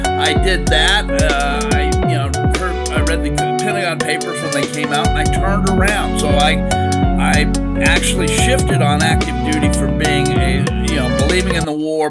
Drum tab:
HH |x-x---x-x--x-x-x|x-x---x-x--x-x--|x-x---x-x--x-x-x|x-x---x-x--x-x--|
SD |------------o---|--------o-------|------r-----o-r-|--------o-------|

HH |x-x---x-x--x-x-x|x-x---x-x--x-x--|x-x---x-x--x-x-x|
SD |------------o---|--------o-------|------r-----o-r-|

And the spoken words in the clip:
I did that. Uh, I, you know, heard I read the Pentagon Papers when they came out, and I turned around. So I, I actually shifted on active duty from being a, you know, believing in the war,